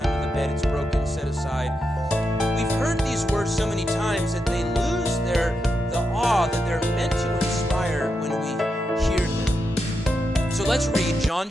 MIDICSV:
0, 0, Header, 1, 4, 480
1, 0, Start_track
1, 0, Tempo, 588813
1, 1720, Time_signature, 4, 2, 24, 8
1, 9199, End_track
2, 0, Start_track
2, 0, Title_t, "Grand piano"
2, 0, Program_c, 0, 0
2, 0, Control_c, 0, 64, 127
2, 0, Note_on_c, 0, 45, 57
2, 0, Note_on_c, 0, 65, 80
2, 0, Note_on_c, 0, 69, 74
2, 0, Note_on_c, 0, 74, 74
2, 0, Note_on_c, 0, 76, 89
2, 32, Note_off_c, 0, 65, 0
2, 32, Note_on_c, 0, 65, 80
2, 34, Note_off_c, 0, 69, 0
2, 34, Note_off_c, 0, 74, 0
2, 34, Note_on_c, 0, 69, 82
2, 34, Note_on_c, 0, 74, 72
2, 35, Note_on_c, 0, 79, 92
2, 262, Note_off_c, 0, 65, 0
2, 263, Note_off_c, 0, 69, 0
2, 263, Note_off_c, 0, 74, 0
2, 263, Note_off_c, 0, 79, 0
2, 275, Note_on_c, 0, 65, 66
2, 277, Note_on_c, 0, 69, 60
2, 277, Note_on_c, 0, 74, 61
2, 278, Note_off_c, 0, 76, 0
2, 278, Note_on_c, 0, 76, 72
2, 485, Note_off_c, 0, 45, 0
2, 501, Note_off_c, 0, 65, 0
2, 501, Note_off_c, 0, 69, 0
2, 503, Note_off_c, 0, 74, 0
2, 504, Note_off_c, 0, 76, 0
2, 513, Note_on_c, 0, 69, 64
2, 514, Note_on_c, 0, 65, 73
2, 515, Note_on_c, 0, 74, 59
2, 517, Note_on_c, 0, 76, 78
2, 742, Note_off_c, 0, 65, 0
2, 742, Note_off_c, 0, 69, 0
2, 743, Note_off_c, 0, 74, 0
2, 744, Note_off_c, 0, 76, 0
2, 756, Note_on_c, 0, 74, 64
2, 757, Note_on_c, 0, 65, 63
2, 757, Note_on_c, 0, 69, 59
2, 759, Note_on_c, 0, 76, 66
2, 984, Note_off_c, 0, 65, 0
2, 984, Note_off_c, 0, 69, 0
2, 984, Note_off_c, 0, 74, 0
2, 985, Note_off_c, 0, 76, 0
2, 1116, Note_on_c, 0, 81, 55
2, 1122, Note_on_c, 0, 77, 45
2, 1346, Note_off_c, 0, 81, 0
2, 1349, Note_off_c, 0, 77, 0
2, 1357, Note_on_c, 0, 79, 58
2, 1363, Note_on_c, 0, 76, 47
2, 1472, Note_off_c, 0, 79, 0
2, 1475, Note_off_c, 0, 76, 0
2, 1479, Note_on_c, 0, 81, 59
2, 1484, Note_on_c, 0, 77, 48
2, 1593, Note_off_c, 0, 81, 0
2, 1596, Note_off_c, 0, 77, 0
2, 1600, Note_on_c, 0, 76, 46
2, 1604, Note_on_c, 0, 72, 45
2, 1709, Note_off_c, 0, 76, 0
2, 1718, Note_on_c, 0, 64, 91
2, 1718, Note_on_c, 0, 69, 73
2, 1719, Note_on_c, 0, 45, 62
2, 1720, Note_on_c, 0, 52, 57
2, 1721, Note_on_c, 0, 73, 84
2, 1721, Note_on_c, 0, 76, 98
2, 1730, Control_c, 0, 64, 0
2, 1830, Note_off_c, 0, 72, 0
2, 1876, Control_c, 0, 64, 127
2, 1942, Note_off_c, 0, 64, 0
2, 1943, Note_off_c, 0, 69, 0
2, 1944, Note_off_c, 0, 73, 0
2, 1947, Note_off_c, 0, 76, 0
2, 1954, Note_on_c, 0, 64, 84
2, 1955, Note_on_c, 0, 69, 78
2, 1956, Note_on_c, 0, 73, 75
2, 1956, Note_on_c, 0, 79, 106
2, 2183, Note_off_c, 0, 64, 0
2, 2184, Note_off_c, 0, 69, 0
2, 2184, Note_off_c, 0, 73, 0
2, 2184, Note_off_c, 0, 79, 0
2, 2196, Note_on_c, 0, 69, 68
2, 2197, Note_on_c, 0, 64, 69
2, 2198, Note_on_c, 0, 73, 61
2, 2199, Note_on_c, 0, 76, 72
2, 2407, Note_off_c, 0, 45, 0
2, 2408, Note_off_c, 0, 52, 0
2, 2423, Note_off_c, 0, 69, 0
2, 2424, Note_off_c, 0, 64, 0
2, 2425, Note_off_c, 0, 73, 0
2, 2426, Note_off_c, 0, 76, 0
2, 2436, Note_on_c, 0, 69, 65
2, 2437, Note_on_c, 0, 64, 75
2, 2438, Note_on_c, 0, 73, 60
2, 2439, Note_on_c, 0, 79, 82
2, 2664, Note_off_c, 0, 64, 0
2, 2664, Note_off_c, 0, 69, 0
2, 2665, Note_off_c, 0, 73, 0
2, 2666, Note_off_c, 0, 79, 0
2, 2677, Note_on_c, 0, 64, 67
2, 2680, Note_on_c, 0, 69, 58
2, 2680, Note_on_c, 0, 73, 57
2, 2680, Note_on_c, 0, 79, 69
2, 2905, Note_off_c, 0, 64, 0
2, 2905, Note_off_c, 0, 69, 0
2, 2906, Note_off_c, 0, 73, 0
2, 2906, Note_off_c, 0, 79, 0
2, 2917, Note_on_c, 0, 64, 60
2, 2917, Note_on_c, 0, 69, 58
2, 2919, Note_on_c, 0, 73, 52
2, 2920, Note_on_c, 0, 76, 68
2, 3143, Note_off_c, 0, 64, 0
2, 3143, Note_off_c, 0, 69, 0
2, 3146, Note_off_c, 0, 73, 0
2, 3146, Note_off_c, 0, 76, 0
2, 3155, Note_on_c, 0, 64, 85
2, 3156, Note_on_c, 0, 69, 74
2, 3158, Note_on_c, 0, 76, 99
2, 3159, Note_on_c, 0, 73, 73
2, 3383, Note_off_c, 0, 69, 0
2, 3384, Note_off_c, 0, 64, 0
2, 3385, Note_off_c, 0, 76, 0
2, 3386, Note_off_c, 0, 73, 0
2, 3395, Note_on_c, 0, 69, 61
2, 3396, Note_on_c, 0, 64, 70
2, 3398, Note_on_c, 0, 73, 63
2, 3399, Note_on_c, 0, 76, 73
2, 3624, Note_off_c, 0, 64, 0
2, 3624, Note_off_c, 0, 69, 0
2, 3625, Note_off_c, 0, 73, 0
2, 3626, Note_off_c, 0, 76, 0
2, 3637, Note_on_c, 0, 46, 60
2, 3637, Note_on_c, 0, 53, 62
2, 3637, Note_on_c, 0, 65, 82
2, 3637, Note_on_c, 0, 70, 78
2, 3639, Note_on_c, 0, 74, 83
2, 3640, Note_on_c, 0, 77, 92
2, 3650, Control_c, 0, 64, 0
2, 3809, Control_c, 0, 64, 127
2, 3861, Note_off_c, 0, 65, 0
2, 3862, Note_off_c, 0, 70, 0
2, 3863, Note_off_c, 0, 74, 0
2, 3864, Note_off_c, 0, 77, 0
2, 3873, Note_on_c, 0, 65, 88
2, 3875, Note_on_c, 0, 70, 79
2, 3875, Note_on_c, 0, 74, 81
2, 3877, Note_on_c, 0, 77, 88
2, 4103, Note_off_c, 0, 65, 0
2, 4104, Note_off_c, 0, 70, 0
2, 4104, Note_off_c, 0, 74, 0
2, 4105, Note_off_c, 0, 77, 0
2, 4117, Note_on_c, 0, 65, 73
2, 4118, Note_on_c, 0, 70, 68
2, 4120, Note_on_c, 0, 74, 65
2, 4120, Note_on_c, 0, 76, 80
2, 4327, Note_off_c, 0, 46, 0
2, 4327, Note_off_c, 0, 53, 0
2, 4345, Note_off_c, 0, 65, 0
2, 4345, Note_off_c, 0, 70, 0
2, 4346, Note_off_c, 0, 76, 0
2, 4347, Note_off_c, 0, 74, 0
2, 4358, Note_on_c, 0, 65, 79
2, 4358, Note_on_c, 0, 70, 65
2, 4360, Note_on_c, 0, 74, 71
2, 4361, Note_on_c, 0, 77, 82
2, 4584, Note_off_c, 0, 65, 0
2, 4585, Note_off_c, 0, 70, 0
2, 4585, Note_off_c, 0, 74, 0
2, 4586, Note_off_c, 0, 77, 0
2, 4596, Note_on_c, 0, 65, 60
2, 4597, Note_on_c, 0, 70, 69
2, 4597, Note_on_c, 0, 74, 64
2, 4598, Note_on_c, 0, 77, 76
2, 4824, Note_off_c, 0, 65, 0
2, 4825, Note_off_c, 0, 70, 0
2, 4825, Note_off_c, 0, 74, 0
2, 4826, Note_off_c, 0, 77, 0
2, 4837, Note_on_c, 0, 65, 65
2, 4838, Note_on_c, 0, 70, 53
2, 4839, Note_on_c, 0, 74, 60
2, 4841, Note_on_c, 0, 76, 75
2, 5064, Note_off_c, 0, 65, 0
2, 5065, Note_off_c, 0, 70, 0
2, 5066, Note_off_c, 0, 74, 0
2, 5067, Note_off_c, 0, 76, 0
2, 5076, Note_on_c, 0, 65, 89
2, 5078, Note_on_c, 0, 74, 80
2, 5079, Note_on_c, 0, 70, 82
2, 5080, Note_on_c, 0, 79, 94
2, 5304, Note_off_c, 0, 65, 0
2, 5306, Note_off_c, 0, 70, 0
2, 5306, Note_off_c, 0, 74, 0
2, 5306, Note_off_c, 0, 79, 0
2, 5317, Note_on_c, 0, 65, 71
2, 5320, Note_on_c, 0, 70, 67
2, 5320, Note_on_c, 0, 74, 65
2, 5320, Note_on_c, 0, 77, 81
2, 5545, Note_off_c, 0, 65, 0
2, 5546, Note_off_c, 0, 70, 0
2, 5546, Note_off_c, 0, 74, 0
2, 5547, Note_off_c, 0, 77, 0
2, 5558, Note_on_c, 0, 45, 56
2, 5559, Note_on_c, 0, 65, 96
2, 5559, Note_on_c, 0, 69, 72
2, 5559, Note_on_c, 0, 72, 80
2, 5559, Note_on_c, 0, 77, 98
2, 5560, Note_on_c, 0, 57, 61
2, 5570, Control_c, 0, 64, 0
2, 5736, Control_c, 0, 64, 127
2, 5786, Note_off_c, 0, 65, 0
2, 5786, Note_off_c, 0, 69, 0
2, 5786, Note_off_c, 0, 72, 0
2, 5786, Note_off_c, 0, 77, 0
2, 5799, Note_on_c, 0, 65, 92
2, 5800, Note_on_c, 0, 69, 85
2, 5801, Note_on_c, 0, 72, 90
2, 5801, Note_on_c, 0, 77, 102
2, 6026, Note_off_c, 0, 65, 0
2, 6026, Note_off_c, 0, 69, 0
2, 6027, Note_off_c, 0, 72, 0
2, 6027, Note_off_c, 0, 77, 0
2, 6039, Note_on_c, 0, 65, 71
2, 6040, Note_on_c, 0, 69, 69
2, 6041, Note_on_c, 0, 72, 71
2, 6041, Note_on_c, 0, 77, 84
2, 6247, Note_off_c, 0, 45, 0
2, 6248, Note_off_c, 0, 57, 0
2, 6266, Note_off_c, 0, 65, 0
2, 6267, Note_off_c, 0, 69, 0
2, 6267, Note_off_c, 0, 72, 0
2, 6267, Note_off_c, 0, 77, 0
2, 6281, Note_on_c, 0, 65, 69
2, 6282, Note_on_c, 0, 69, 69
2, 6283, Note_on_c, 0, 76, 84
2, 6284, Note_on_c, 0, 72, 70
2, 6507, Note_off_c, 0, 65, 0
2, 6508, Note_off_c, 0, 69, 0
2, 6508, Note_off_c, 0, 72, 0
2, 6508, Note_off_c, 0, 76, 0
2, 6521, Note_on_c, 0, 52, 65
2, 6521, Note_on_c, 0, 64, 73
2, 6521, Note_on_c, 0, 69, 64
2, 6522, Note_on_c, 0, 45, 64
2, 6523, Note_on_c, 0, 73, 59
2, 6524, Note_on_c, 0, 76, 71
2, 6533, Control_c, 0, 64, 0
2, 6695, Control_c, 0, 64, 127
2, 6747, Note_off_c, 0, 64, 0
2, 6747, Note_off_c, 0, 69, 0
2, 6748, Note_off_c, 0, 73, 0
2, 6748, Note_off_c, 0, 76, 0
2, 6764, Note_on_c, 0, 64, 68
2, 6764, Note_on_c, 0, 69, 54
2, 6767, Note_on_c, 0, 73, 67
2, 6767, Note_on_c, 0, 79, 75
2, 6988, Note_off_c, 0, 69, 0
2, 6989, Note_off_c, 0, 64, 0
2, 6990, Note_off_c, 0, 73, 0
2, 6990, Note_off_c, 0, 79, 0
2, 7003, Note_on_c, 0, 64, 97
2, 7004, Note_on_c, 0, 69, 84
2, 7004, Note_on_c, 0, 76, 105
2, 7006, Note_on_c, 0, 73, 81
2, 7209, Note_off_c, 0, 45, 0
2, 7209, Note_off_c, 0, 52, 0
2, 7228, Note_off_c, 0, 64, 0
2, 7229, Note_off_c, 0, 69, 0
2, 7229, Note_off_c, 0, 76, 0
2, 7230, Note_off_c, 0, 73, 0
2, 7241, Note_on_c, 0, 64, 74
2, 7241, Note_on_c, 0, 69, 66
2, 7243, Note_on_c, 0, 73, 66
2, 7245, Note_on_c, 0, 76, 71
2, 7467, Note_off_c, 0, 64, 0
2, 7467, Note_off_c, 0, 69, 0
2, 7468, Note_off_c, 0, 73, 0
2, 7469, Note_off_c, 0, 76, 0
2, 7480, Note_on_c, 0, 57, 50
2, 7484, Note_on_c, 0, 60, 44
2, 7493, Control_c, 0, 64, 0
2, 7610, Control_c, 0, 64, 127
2, 8168, Note_off_c, 0, 57, 0
2, 8170, Note_off_c, 0, 60, 0
2, 8202, Note_on_c, 0, 72, 79
2, 8211, Note_on_c, 0, 60, 62
2, 8429, Note_off_c, 0, 60, 0
2, 8437, Note_on_c, 0, 76, 82
2, 8449, Note_off_c, 0, 72, 0
2, 8450, Note_on_c, 0, 64, 65
2, 8669, Note_off_c, 0, 64, 0
2, 8676, Note_on_c, 0, 74, 78
2, 8686, Note_off_c, 0, 76, 0
2, 8688, Note_on_c, 0, 62, 56
2, 8908, Note_off_c, 0, 62, 0
2, 8916, Note_on_c, 0, 72, 76
2, 8926, Note_off_c, 0, 74, 0
2, 8928, Note_on_c, 0, 60, 60
2, 9151, Note_off_c, 0, 60, 0
2, 9159, Note_on_c, 0, 58, 55
2, 9163, Note_on_c, 0, 60, 51
2, 9169, Note_on_c, 0, 62, 55
2, 9173, Control_c, 0, 64, 0
2, 9199, Note_off_c, 0, 58, 0
2, 9199, Note_off_c, 0, 60, 0
2, 9199, Note_off_c, 0, 62, 0
2, 9199, Note_off_c, 0, 72, 0
2, 9199, End_track
3, 0, Start_track
3, 0, Title_t, "Fingered electric bass"
3, 0, Program_c, 1, 33
3, 35, Note_on_c, 1, 38, 74
3, 234, Note_off_c, 1, 38, 0
3, 275, Note_on_c, 1, 38, 83
3, 474, Note_off_c, 1, 38, 0
3, 516, Note_on_c, 1, 38, 84
3, 714, Note_off_c, 1, 38, 0
3, 757, Note_on_c, 1, 38, 81
3, 955, Note_off_c, 1, 38, 0
3, 997, Note_on_c, 1, 38, 86
3, 1195, Note_off_c, 1, 38, 0
3, 1236, Note_on_c, 1, 38, 72
3, 1435, Note_off_c, 1, 38, 0
3, 1477, Note_on_c, 1, 38, 72
3, 1675, Note_off_c, 1, 38, 0
3, 1716, Note_on_c, 1, 33, 85
3, 1915, Note_off_c, 1, 33, 0
3, 1955, Note_on_c, 1, 33, 64
3, 2154, Note_off_c, 1, 33, 0
3, 2197, Note_on_c, 1, 33, 91
3, 2395, Note_off_c, 1, 33, 0
3, 2439, Note_on_c, 1, 33, 76
3, 2637, Note_off_c, 1, 33, 0
3, 2681, Note_on_c, 1, 33, 77
3, 2878, Note_off_c, 1, 33, 0
3, 2918, Note_on_c, 1, 33, 81
3, 3116, Note_off_c, 1, 33, 0
3, 3163, Note_on_c, 1, 33, 73
3, 3359, Note_off_c, 1, 33, 0
3, 3402, Note_on_c, 1, 33, 70
3, 3598, Note_off_c, 1, 33, 0
3, 3640, Note_on_c, 1, 34, 93
3, 3837, Note_off_c, 1, 34, 0
3, 3877, Note_on_c, 1, 34, 80
3, 4076, Note_off_c, 1, 34, 0
3, 4123, Note_on_c, 1, 34, 88
3, 4319, Note_off_c, 1, 34, 0
3, 4360, Note_on_c, 1, 34, 82
3, 4557, Note_off_c, 1, 34, 0
3, 4601, Note_on_c, 1, 34, 94
3, 4798, Note_off_c, 1, 34, 0
3, 4841, Note_on_c, 1, 34, 83
3, 5038, Note_off_c, 1, 34, 0
3, 5082, Note_on_c, 1, 34, 76
3, 5278, Note_off_c, 1, 34, 0
3, 5320, Note_on_c, 1, 34, 78
3, 5517, Note_off_c, 1, 34, 0
3, 5561, Note_on_c, 1, 33, 93
3, 5758, Note_off_c, 1, 33, 0
3, 5799, Note_on_c, 1, 33, 87
3, 5997, Note_off_c, 1, 33, 0
3, 6038, Note_on_c, 1, 33, 97
3, 6236, Note_off_c, 1, 33, 0
3, 6280, Note_on_c, 1, 33, 88
3, 6478, Note_off_c, 1, 33, 0
3, 7481, Note_on_c, 1, 33, 96
3, 7678, Note_off_c, 1, 33, 0
3, 7721, Note_on_c, 1, 33, 76
3, 7918, Note_off_c, 1, 33, 0
3, 7965, Note_on_c, 1, 33, 97
3, 8160, Note_off_c, 1, 33, 0
3, 8202, Note_on_c, 1, 33, 87
3, 8398, Note_off_c, 1, 33, 0
3, 8444, Note_on_c, 1, 33, 92
3, 8639, Note_off_c, 1, 33, 0
3, 8681, Note_on_c, 1, 36, 94
3, 8878, Note_off_c, 1, 36, 0
3, 8921, Note_on_c, 1, 33, 88
3, 9117, Note_off_c, 1, 33, 0
3, 9163, Note_on_c, 1, 34, 90
3, 9199, Note_off_c, 1, 34, 0
3, 9199, End_track
4, 0, Start_track
4, 0, Title_t, "Drums"
4, 35, Note_on_c, 9, 36, 63
4, 117, Note_off_c, 9, 36, 0
4, 517, Note_on_c, 9, 36, 74
4, 598, Note_off_c, 9, 36, 0
4, 758, Note_on_c, 9, 36, 62
4, 839, Note_off_c, 9, 36, 0
4, 1717, Note_on_c, 9, 42, 69
4, 1799, Note_off_c, 9, 42, 0
4, 1957, Note_on_c, 9, 42, 56
4, 2039, Note_off_c, 9, 42, 0
4, 2198, Note_on_c, 9, 42, 73
4, 2280, Note_off_c, 9, 42, 0
4, 2439, Note_on_c, 9, 36, 72
4, 2439, Note_on_c, 9, 42, 55
4, 2520, Note_off_c, 9, 36, 0
4, 2520, Note_off_c, 9, 42, 0
4, 2677, Note_on_c, 9, 42, 65
4, 2680, Note_on_c, 9, 36, 70
4, 2759, Note_off_c, 9, 42, 0
4, 2762, Note_off_c, 9, 36, 0
4, 2918, Note_on_c, 9, 36, 71
4, 2920, Note_on_c, 9, 42, 61
4, 3000, Note_off_c, 9, 36, 0
4, 3001, Note_off_c, 9, 42, 0
4, 3159, Note_on_c, 9, 42, 85
4, 3241, Note_off_c, 9, 42, 0
4, 3400, Note_on_c, 9, 42, 62
4, 3482, Note_off_c, 9, 42, 0
4, 3641, Note_on_c, 9, 36, 94
4, 3641, Note_on_c, 9, 42, 73
4, 3722, Note_off_c, 9, 36, 0
4, 3723, Note_off_c, 9, 42, 0
4, 3879, Note_on_c, 9, 36, 69
4, 3880, Note_on_c, 9, 42, 52
4, 3961, Note_off_c, 9, 36, 0
4, 3962, Note_off_c, 9, 42, 0
4, 4121, Note_on_c, 9, 42, 74
4, 4202, Note_off_c, 9, 42, 0
4, 4360, Note_on_c, 9, 36, 74
4, 4361, Note_on_c, 9, 42, 63
4, 4442, Note_off_c, 9, 36, 0
4, 4442, Note_off_c, 9, 42, 0
4, 4601, Note_on_c, 9, 42, 62
4, 4602, Note_on_c, 9, 36, 75
4, 4683, Note_off_c, 9, 42, 0
4, 4684, Note_off_c, 9, 36, 0
4, 4841, Note_on_c, 9, 42, 56
4, 4922, Note_off_c, 9, 42, 0
4, 5080, Note_on_c, 9, 42, 83
4, 5162, Note_off_c, 9, 42, 0
4, 5321, Note_on_c, 9, 42, 67
4, 5403, Note_off_c, 9, 42, 0
4, 5562, Note_on_c, 9, 42, 79
4, 5644, Note_off_c, 9, 42, 0
4, 5798, Note_on_c, 9, 42, 59
4, 5799, Note_on_c, 9, 36, 68
4, 5880, Note_off_c, 9, 42, 0
4, 5881, Note_off_c, 9, 36, 0
4, 6040, Note_on_c, 9, 42, 89
4, 6043, Note_on_c, 9, 38, 105
4, 6121, Note_off_c, 9, 42, 0
4, 6125, Note_off_c, 9, 38, 0
4, 6280, Note_on_c, 9, 36, 78
4, 6280, Note_on_c, 9, 42, 56
4, 6361, Note_off_c, 9, 42, 0
4, 6362, Note_off_c, 9, 36, 0
4, 6400, Note_on_c, 9, 42, 45
4, 6481, Note_off_c, 9, 42, 0
4, 7481, Note_on_c, 9, 49, 78
4, 7482, Note_on_c, 9, 36, 98
4, 7562, Note_off_c, 9, 49, 0
4, 7564, Note_off_c, 9, 36, 0
4, 7721, Note_on_c, 9, 36, 79
4, 7721, Note_on_c, 9, 42, 61
4, 7802, Note_off_c, 9, 42, 0
4, 7803, Note_off_c, 9, 36, 0
4, 7962, Note_on_c, 9, 42, 79
4, 7966, Note_on_c, 9, 38, 108
4, 8044, Note_off_c, 9, 42, 0
4, 8047, Note_off_c, 9, 38, 0
4, 8203, Note_on_c, 9, 36, 82
4, 8203, Note_on_c, 9, 42, 62
4, 8284, Note_off_c, 9, 36, 0
4, 8284, Note_off_c, 9, 42, 0
4, 8440, Note_on_c, 9, 42, 75
4, 8444, Note_on_c, 9, 36, 85
4, 8522, Note_off_c, 9, 42, 0
4, 8526, Note_off_c, 9, 36, 0
4, 8564, Note_on_c, 9, 42, 59
4, 8645, Note_off_c, 9, 42, 0
4, 8684, Note_on_c, 9, 42, 68
4, 8766, Note_off_c, 9, 42, 0
4, 8926, Note_on_c, 9, 42, 92
4, 8927, Note_on_c, 9, 38, 104
4, 9007, Note_off_c, 9, 42, 0
4, 9009, Note_off_c, 9, 38, 0
4, 9163, Note_on_c, 9, 36, 106
4, 9163, Note_on_c, 9, 46, 69
4, 9199, Note_off_c, 9, 36, 0
4, 9199, Note_off_c, 9, 46, 0
4, 9199, End_track
0, 0, End_of_file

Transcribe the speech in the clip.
under the bed, it's broken, set aside. We've heard these words so many times that they lose their, the awe that they're meant to inspire when we hear them. And so let's read John